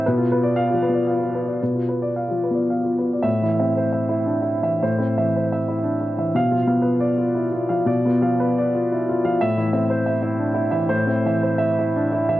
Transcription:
<<
  \new Staff \with { instrumentName = "Grand piano" } { \time 3/4 \key a \minor \tempo 4 = 117 << { r4 f''8 r4. | r2. | e''8 r2 r8 | r2. |
f''8 r2 r8 | r2. | e''8 r2 r8 | r2. | } \\ { b'16 f'16 b'16 d''8 f'16 b'16 d''16 f''16 f'16 b'16 d''16 | b'16 f'16 b'16 d''16 f''16 f'16 b'16 d''16 f''16 f'16 b'16 d''16 | \tuplet 3/2 { r8 e'8 e''8 c''8 e''8 e'8 d'8 e'8 e''8 } | \tuplet 3/2 { c''8 e'8 e''8 c''8 e''8 e'8 d'8 e'8 e''8 } |
\tuplet 3/2 { r8 f'8 f''8 b'8 d''8 f'8 e'8 f'8 f''8 } | \tuplet 3/2 { d''8 f'8 f''8 b'8 d''8 f'8 e'8 f'8 f''8 } | \tuplet 3/2 { r8 e'8 e''8 c''8 e''8 e'8 d'8 e'8 e''8 } | \tuplet 3/2 { c''8 e'8 e''8 c''8 e''8 e'8 d'8 e'8 e''8 } | } >> }
  \new Staff \with { instrumentName = "Grand piano" } { \clef bass \time 3/4 \key a \minor b,4~ \tuplet 3/2 { b,8 f8 b8 } r4 | b,4~ \tuplet 3/2 { b,8 f8 b8 } r4 | \tuplet 3/2 { a,8 e8 c'8 } r4 \tuplet 3/2 { r4 e8 } | \tuplet 3/2 { a,8 c'8 e8 } r4 \tuplet 3/2 { r4 e8 } |
\tuplet 3/2 { b,8 f8 b8 } r4 \tuplet 3/2 { r4 f8 } | \tuplet 3/2 { b,8 b8 f8 } r4 \tuplet 3/2 { r4 f8 } | \tuplet 3/2 { a,8 e8 c'8 } r4 \tuplet 3/2 { r4 e8 } | \tuplet 3/2 { a,8 c'8 e8 } r4 \tuplet 3/2 { r4 e8 } | }
>>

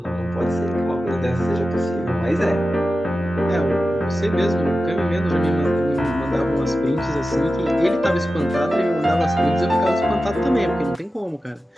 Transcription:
\new Staff \with { instrumentName = "Grand piano" } { \time 3/4 \key f \major \tempo 4 = 181 << { r2. | r2. | r2. | r2. |
r2. | r2. | r2. | r2 e''8 d''8 |
c''4. d''8 e''4 | f''8 g''8 f''4 a''8 e''8 | f''2. | } \\ { f,4 <a c' f'>4 <a c' f'>4 | f,4 <a c' f'>4 <a c' f'>4 | f,4 <bes d' g'>4 <bes d' g'>4 | f,4 <bes d' g'>4 <bes d' g'>4 |
f,4 <a c' f'>4 <a c' f'>4 | f,4 <a c' f'>4 <a c' f'>4 | c,4 <bes c' e'>4 <bes c' e'>4 | c,4 <bes c' e'>4 <bes c' e'>4 |
f,4 <a c' f'>4 <a c' f'>4 | f,4 <a c' f'>4 <a c' f'>4 | d,4 <f bes f'>4 <f bes f'>4 | } >> }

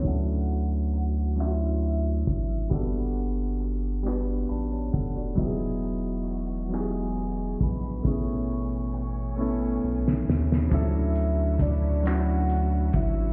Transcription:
<<
  \new Staff \with { instrumentName = "Soft synth lead" } { \time 6/8 \key d \major \tempo 4. = 45 fis''4. e''4. | fis''4 r2 | r4. gis''4 b''8 | cis'''2~ cis'''8 r8 |
e''4 d''8 fis''4 e''8 | }
  \new Staff \with { instrumentName = "Grand piano" } { \time 6/8 \key d \major << { r2. | r2 <d'' a'' b''>16 <cis'' a''>16 <a' fis''>16 <fis' d''>16~ | <fis' d''>16 r2 r8. | r2. |
r2. | } \\ { <fis cis' d' e' a'>4 r8 <fis cis' d' e' f' fis'>4 r8 | <g bes b d' fis' a'>4 r8 <g b d' fis' b'>4 r8 | <fis b dis' e' g' gis'>4 r8 <fis b dis' e' g' gis'>4 r8 | <a b cis' e' gis'>4 r8 <a b cis' e' a'>4 r8 |
<f fis cis' d' e' a'>4 r8 <fis cis' d' e' fis'>4 r8 | } >> }
  \new Staff \with { instrumentName = "String section" } { \time 6/8 \key d \major r2. | r2. | <e gis fis' dis''>2. | <b, a cis' gis''>2. |
<d a e' fis'>2. | }
  \new Staff \with { instrumentName = "Analog synth bass" } { \clef bass \time 6/8 \key d \major d,2~ d,8 gis,,8 | g,,2 a,,8 f,,8 | e,,2~ e,,8 bes,,8 | a,,2 b,,8 ees,8 |
d,2~ d,8 gis,,8 | }
  \new DrumStaff \with { instrumentName = "Drums" } \drummode { \time 6/8 <hh bd>8 hh8 hh8 <hc hh>8 hh8 <hh bd>8 | <hh bd>8 hh8 hh8 <hc hh>8 hh8 <hh bd>8 | <hh bd>8 hh8 hh8 <hc hh>8 hh8 <hh bd>8 | <hh bd>8 hh8 hh8 r8. sn16 sn16 sn16 |
<hh bd>8 hh8 <hh bd>8 <hc hh>8 hh8 <hh bd>8 | }
>>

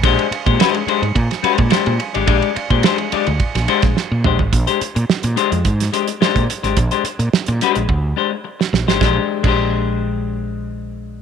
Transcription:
<<
  \new Staff \with { instrumentName = "Clean electric guitar" } { \time 4/4 \key bes \mixolydian \tempo 4 = 107 <aes d' g' c''>8 r16 <aes d' g' c''>16 <aes d' g' c''>8 <aes d' g' c''>16 r8. <aes d' g' c''>8 <aes d' g' c''>8 r16 <aes d' g' d''>16 | <aes d' g' d''>8 r16 <aes d' g' c''>16 <aes d' g' c''>8 <aes d' g' d''>16 r8. <aes d' g' c''>8 r8 <aes d' g' c''>16 r16 | r16 <aes d' g' c''>8 r8. <aes d' g' c''>8 r8 <aes d' g' c''>16 r16 <aes d' g' c''>8 r16 <aes d' g' c''>16 | r16 <aes d' g' c''>8 r8. <aes d' g' c''>8 r8 <aes d' g' c''>16 r4 <aes d' g' c''>16 |
<aes d' g' c''>16 r8 <aes d' g' c''>2.~ <aes d' g' c''>16 | }
  \new Staff \with { instrumentName = "Fretless electric bass" } { \clef bass \time 4/4 \key bes \mixolydian bes,,16 r8 bes,16 r8. aes,16 bes,16 r8 bes,16 r16 bes,16 r16 aes,,16 | bes,,16 r8 bes,16 r8. d,16 r16 bes,,16 r16 bes,,16 r16 bes,16 bes,,16 aes,,16 | bes,,16 r8 bes,16 r16 bes,16 r16 f,16 aes,8 r8. bes,16 r16 aes,,16 | bes,,16 r8 bes,16 r16 bes,16 r16 bes,,16 d,8 r4 bes,,16 aes,,16 |
bes,,16 r8 bes,,2.~ bes,,16 | }
  \new DrumStaff \with { instrumentName = "Drums" } \drummode { \time 4/4 <bd rb>16 rb16 rb16 <bd rb>16 <rb sn>16 rb16 rb16 rb16 <bd rb>16 <rb sn>16 rb16 <bd rb>16 <rb sn>16 rb16 rb16 rb16 | <bd rb>16 rb16 rb16 <bd rb>16 <rb sn>16 rb16 rb16 rb16 <bd rb>16 <rb sn>16 rb16 <bd rb sn>16 sn8 toml16 tomfh16 | <hh bd>16 hh16 hh16 hh16 sn16 hh16 hh16 hh16 <hh bd>16 <hh sn>16 hh16 hh16 sn16 <hh bd>16 hh16 hh16 | <hh bd>16 hh16 hh16 hh16 sn16 hh16 hh16 hh16 bd4 r16 sn16 sn16 sn16 |
<bd sn>8. <cymc bd>16 r4 r4 r4 | }
>>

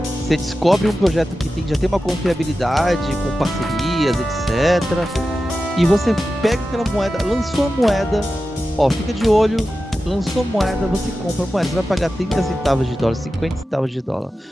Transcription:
<<
  \new Staff \with { instrumentName = "Grand piano" } { \time 4/4 \key b \phrygian \tempo 4 = 88 <d' a' b' fis''>2.~ <d' a' b' fis''>8 r8 | <d' g' b' g''>2.~ <d' g' b' g''>8 <e' g' c'' g''>8~ | <e' g' c'' g''>2.~ <e' g' c'' g''>8 <ees' g' bes' f''>8~ | <ees' g' bes' f''>2.~ <ees' g' bes' f''>8 <d' a' b' fis''>8~ |
<d' a' b' fis''>2 <d' a' b' fis''>2 | }
  \new Staff \with { instrumentName = "Grand piano" } { \clef bass \time 4/4 \key b \phrygian b,4 r2. | g,4. r2 c8~ | c4 r2 r8 ees8~ | ees4 r2 r8 b,8~ |
b,4 r4 d4. r8 | }
  \new Staff \with { instrumentName = "Tenor saxophone" } { \time 4/4 \key b \phrygian r1 | d'4 e'4 d'4 c'4 | e'8 d'4 c'8 e'4. r8 | r1 |
r1 | }
  \new Staff \with { instrumentName = "FM bass" } { \clef bass \time 4/4 \key b \phrygian b,,8 b,,8 b,,8 b,,8 b,,8 b,,8 b,,8 fis,,8 | g,,8 g,,8 g,,8 b,,8 g,,8 g,,8 g,,8 c,8~ | c,8 c,8 c,8 c,8 c,8 c,8 c,8 ees,8~ | ees,8 ees,8 ees,8 ees,8 ees,8 ees,8 ees,8 b,,8~ |
b,,8 b,,8 b,,8 b,,8 d,8 d,8 d,8 fis,,8 | }
  \new DrumStaff \with { instrumentName = "Drums" } \drummode { \time 4/4 hh8 hh8 <hh sn>8 <hh bd>8 <hh bd>8 <hh bd>8 <hh sn>8 hh8 | <hh bd>8 hh8 <hh sn>8 <hh bd>8 <hh bd>8 <hh bd>8 <hh sn>8 <hh bd>8 | hh8 hh8 <hh sn>8 <hh bd>8 <hh bd>8 <hh bd>8 <hh sn>8 <hh bd>8 | hh8 hh8 <hh sn>8 <hh bd>8 <hh bd>8 <hh bd>8 <hh sn>8 <hh bd>8 |
hh8 hh8 <hh sn>8 <hh bd>8 <hh bd>8 <hh bd>8 tommh8 toml16 tomfh16 | }
>>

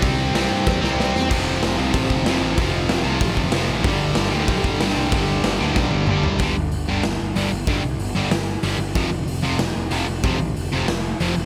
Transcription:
<<
  \new Staff \with { instrumentName = "Distorted electric guitar" } { \clef bass \time 4/4 \key g \mixolydian \tempo 4 = 188 <c g c'>4 <c g c'>4. <c g c'>4 r8 | <f, c f>4. <f, c f>4. <f, c f>4 | <f, c f>4. <f, c f>4. <f, c f>4 | <g, d g>4. <g, d g>4. <g, d g>4 |
<g, d g>4. <g, d g>4. <g, d g>4 | <g, d g>8 r4 <g, d g>8 r4 <g, d g>8 r8 | <g, d g>8 r4 <g, d g>8 r4 <g, d g>8 r8 | <f, c f>8 r4 <f, c f>8 r4 <f, c f>8 r8 |
<f, c f>8 r4 <f, c f>8 r4 <f, c f>8 r8 | }
  \new Staff \with { instrumentName = "Picked electric bass" } { \clef bass \time 4/4 \key g \mixolydian c,4 c,8 g,8 e,8 c,8 c,8 e,8 | f,,4 f,,8 c,8 a,,8 f,,8 f,,8 a,,8 | f,,4 f,,8 c,8 a,,8 f,,8 f,,8 a,,8 | g,,4 g,,8 d,8 b,,8 g,,8 g,,8 c,8 |
g,,4 g,,8 d,8 b,,8 g,,8 g,,8 c,8 | g,,8 g,,8 g,,8 g,,8 g,,8 g,,8 g,,8 g,,8 | g,,8 c,8 g,,8 g,,8 g,,4 g,,8 g,,8 | f,,8 f,,8 f,,8 f,,8 f,,8 f,,8 f,,8 f,,8 |
f,,8 a,,8 f,,8 f,,8 f,,4 f,,8 f,,8 | }
  \new DrumStaff \with { instrumentName = "Drums" } \drummode { \time 4/4 <hho bd>4 <hho sn>4 <bd sn>8 sn8 sn8 sn8 | <cymc hho bd>4 <hho sn>4 <hho bd>8 bd8 <hho sn>4 | <hho bd>4 <hho sn>4 <hho bd>8 bd8 <hho sn>4 | <hho bd>4 <hho sn>4 <hho bd>8 bd8 <hho sn>4 |
<hho bd>4 <hho sn>4 <bd sn>8 tommh8 toml8 tomfh8 | <hho bd>4 hho4 <hho sn>4 hho4 | <hho bd>4 hho4 <hho sn>4 hho4 | <hho bd>4 hho4 <hho sn>4 hho4 |
<hho bd>4 hho4 <hho sn>4 hho4 | }
>>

